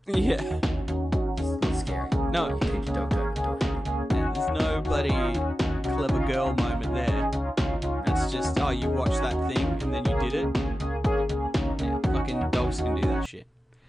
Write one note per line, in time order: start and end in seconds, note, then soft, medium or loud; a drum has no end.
0.13 0.31 D#2 loud
0.13 0.30 C#4 loud
0.13 0.30 D#4 loud
0.13 0.30 F#4 loud
0.13 kick loud
0.13 closed hi-hat medium
0.38 0.55 C#4 medium
0.38 0.55 D#4 medium
0.38 0.55 F#4 medium
0.38 closed hi-hat medium
0.51 0.59 D#2 medium
0.63 0.80 D#2 medium
0.63 0.80 C#4 medium
0.63 0.80 D#4 medium
0.63 0.80 F#4 medium
0.63 kick loud
0.63 snare medium
0.63 closed hi-hat medium
0.88 1.14 D#2 loud
0.88 1.05 C#4 medium
0.88 1.05 D#4 medium
0.88 1.05 F#4 medium
0.88 closed hi-hat medium
1.13 1.29 C#4 loud
1.13 1.29 D#4 loud
1.13 1.29 F#4 loud
1.13 kick loud
1.13 closed hi-hat medium
1.37 1.55 D#2 medium
1.37 1.54 C#4 medium
1.37 1.54 D#4 medium
1.37 1.54 G#4 medium
1.37 closed hi-hat medium
1.62 1.80 D#2 loud
1.62 1.79 C#4 medium
1.62 1.79 D#4 medium
1.62 1.79 F#4 loud
1.62 kick loud
1.62 snare loud
1.62 closed hi-hat medium
1.87 2.05 C2 medium
1.87 2.04 C#4 medium
1.87 2.04 D#4 medium
1.87 2.04 F#4 medium
1.87 closed hi-hat medium
2.12 2.29 C#2 medium
2.12 2.29 A#3 loud
2.12 2.29 C#4 loud
2.12 2.29 G#4 loud
2.12 kick loud
2.12 closed hi-hat medium
2.37 2.53 A#3 medium
2.37 2.53 C#4 medium
2.37 2.53 G#4 medium
2.37 closed hi-hat medium
2.49 2.58 C#2 medium
2.61 2.79 C#2 loud
2.61 2.78 A#3 medium
2.61 2.78 C#4 medium
2.61 2.78 G#4 medium
2.61 kick loud
2.61 snare loud
2.61 closed hi-hat medium
2.86 3.12 C#2 loud
2.86 3.03 A#3 medium
2.86 3.03 C#4 medium
2.86 3.03 G#4 medium
2.86 closed hi-hat medium
3.11 3.28 A#3 loud
3.11 3.28 C#4 loud
3.11 3.28 G#4 loud
3.11 kick loud
3.11 closed hi-hat medium
3.36 3.53 C#2 medium
3.36 3.53 A#3 medium
3.36 3.53 C#4 medium
3.36 3.53 G#4 medium
3.36 closed hi-hat medium
3.61 3.78 C#2 loud
3.61 3.77 A#3 medium
3.61 3.77 C#4 medium
3.61 3.77 G#4 medium
3.61 kick loud
3.61 snare loud
3.61 closed hi-hat medium
3.85 4.03 C#2 loud
3.85 4.02 A#3 medium
3.85 4.02 C#4 medium
3.85 4.02 G#4 medium
3.85 closed hi-hat medium
4.10 4.28 D#2 loud
4.10 4.27 C#4 loud
4.10 4.27 D#4 medium
4.10 4.27 F#4 loud
4.10 kick loud
4.10 closed hi-hat medium
4.35 4.52 C#4 medium
4.35 4.52 D#4 medium
4.35 4.52 F#4 medium
4.35 closed hi-hat medium
4.48 4.56 D#2 loud
4.60 4.77 D#2 loud
4.60 4.77 C#4 medium
4.60 4.77 D#4 medium
4.60 4.76 F#4 medium
4.60 kick loud
4.60 snare loud
4.60 closed hi-hat medium
4.85 5.11 D#2 medium
4.85 5.01 C#4 medium
4.85 5.01 D#4 medium
4.85 5.01 F#4 medium
4.85 closed hi-hat medium
5.09 5.26 C#4 loud
5.09 5.26 D#4 loud
5.09 5.26 F4 loud
5.09 kick loud
5.09 closed hi-hat medium
5.34 5.52 D#2 loud
5.34 5.51 C#4 medium
5.34 5.51 D#4 medium
5.34 5.51 F#4 medium
5.34 closed hi-hat medium
5.59 5.77 D#2 loud
5.59 5.76 C#4 medium
5.59 5.76 D#4 medium
5.59 5.76 F#4 medium
5.59 kick medium
5.59 snare loud
5.59 closed hi-hat medium
5.84 6.01 C2 loud
5.84 6.00 C#4 medium
5.84 6.00 D#4 medium
5.84 6.00 F#4 medium
5.84 closed hi-hat medium
6.09 6.26 C#2 loud
6.09 6.25 C#4 loud
6.09 6.25 D#4 loud
6.09 6.25 F4 loud
6.09 kick loud
6.09 closed hi-hat medium
6.33 6.50 C#4 medium
6.33 6.50 D#4 medium
6.33 6.50 F4 loud
6.33 closed hi-hat medium
6.46 6.55 C#2 loud
6.58 6.76 C#2 loud
6.58 6.75 C#4 medium
6.58 6.75 D#4 medium
6.58 6.75 F4 medium
6.58 kick loud
6.58 snare loud
6.58 closed hi-hat medium
6.83 7.09 C#2 loud
6.83 7.00 C#4 medium
6.83 7.00 D#4 medium
6.83 7.00 F4 medium
6.83 closed hi-hat medium
7.08 7.24 C#4 loud
7.08 7.24 D#4 loud
7.08 7.24 G#4 loud
7.08 kick loud
7.08 closed hi-hat medium
7.32 7.50 C#2 loud
7.32 7.49 C#4 medium
7.32 7.49 D#4 medium
7.32 7.49 F4 medium
7.32 closed hi-hat medium
7.57 7.75 C#2 loud
7.57 7.74 C#4 medium
7.57 7.74 D#4 medium
7.57 7.74 F4 loud
7.57 kick loud
7.57 snare loud
7.57 closed hi-hat medium
7.82 8.00 C#2 medium
7.82 7.99 C#4 medium
7.82 7.99 D#4 medium
7.82 7.99 F4 medium
7.82 closed hi-hat medium
8.07 8.24 D#2 loud
8.07 8.24 C#4 loud
8.07 8.24 D#4 loud
8.07 8.24 F#4 loud
8.07 kick loud
8.07 closed hi-hat medium
8.32 8.48 C#4 medium
8.32 8.48 D#4 medium
8.32 8.48 F#4 medium
8.32 closed hi-hat medium
8.44 8.53 D#2 medium
8.56 8.74 D#2 loud
8.56 8.73 C#4 medium
8.56 8.73 D#4 medium
8.56 8.73 F#4 medium
8.56 kick loud
8.56 snare loud
8.56 closed hi-hat medium
8.81 9.07 D#2 loud
8.81 8.98 C#4 medium
8.81 8.98 D#4 medium
8.81 8.98 G#4 medium
8.81 closed hi-hat medium
9.06 9.23 C#4 loud
9.06 9.23 D#4 loud
9.06 9.23 F#4 loud
9.06 kick loud
9.06 closed hi-hat medium
9.31 9.48 D#2 medium
9.31 9.48 C#4 medium
9.31 9.48 D#4 medium
9.31 9.48 F#4 medium
9.31 closed hi-hat medium
9.56 9.73 D#2 loud
9.56 9.72 C#4 medium
9.56 9.72 D#4 medium
9.56 9.72 F4 loud
9.56 kick loud
9.56 snare loud
9.56 closed hi-hat medium
9.80 9.98 C2 loud
9.80 9.97 C#4 medium
9.80 9.97 D#4 medium
9.80 9.97 G#4 medium
9.80 closed hi-hat medium
10.05 10.23 C#2 loud
10.05 10.22 A#3 loud
10.05 10.22 C#4 loud
10.05 10.22 G#4 loud
10.05 kick loud
10.05 closed hi-hat medium
10.30 10.47 A#3 medium
10.30 10.47 C#4 medium
10.30 10.47 G#4 medium
10.30 closed hi-hat medium
10.43 10.51 C#2 medium
10.55 10.72 C#2 loud
10.55 10.72 A#3 medium
10.55 10.72 C#4 medium
10.55 10.72 G#4 medium
10.55 kick loud
10.55 snare loud
10.55 closed hi-hat medium
10.80 11.06 C#2 loud
10.80 10.96 A#3 medium
10.80 10.96 C#4 medium
10.80 10.96 G#4 medium
10.80 closed hi-hat medium
11.04 11.21 A#3 loud
11.04 11.21 C#4 loud
11.04 11.21 G#4 loud
11.04 kick loud
11.04 closed hi-hat medium
11.29 11.47 C#2 medium
11.29 11.46 A#3 medium
11.29 11.46 C#4 medium
11.29 11.46 G#4 medium
11.29 closed hi-hat medium
11.54 11.72 C#2 loud
11.54 11.71 A#3 medium
11.54 11.71 C#4 medium
11.54 11.71 D#4 medium
11.54 kick loud
11.54 snare loud
11.54 closed hi-hat medium
11.79 11.96 C#2 medium
11.79 11.96 A#3 medium
11.79 11.96 C#4 medium
11.79 11.96 G#4 medium
11.79 closed hi-hat medium
12.04 12.21 D#2 loud
12.04 12.20 C#4 loud
12.04 12.20 D#4 loud
12.04 12.20 F#4 loud
12.04 kick loud
12.04 closed hi-hat medium
12.29 12.45 C#4 medium
12.29 12.45 D#4 medium
12.29 12.45 F#4 medium
12.29 closed hi-hat medium
12.41 12.50 D#2 medium
12.53 12.71 D#2 loud
12.53 12.70 C#4 medium
12.53 12.70 D#4 medium
12.53 12.70 F#4 medium
12.53 kick loud
12.53 snare loud
12.53 closed hi-hat medium
12.78 13.04 D#2 medium
12.78 12.95 C#4 medium
12.78 12.95 D#4 medium
12.78 12.95 F#4 medium
12.78 closed hi-hat medium
13.03 13.20 C#4 loud
13.03 13.20 D#4 loud
13.03 13.20 F#4 loud
13.03 kick loud
13.03 closed hi-hat medium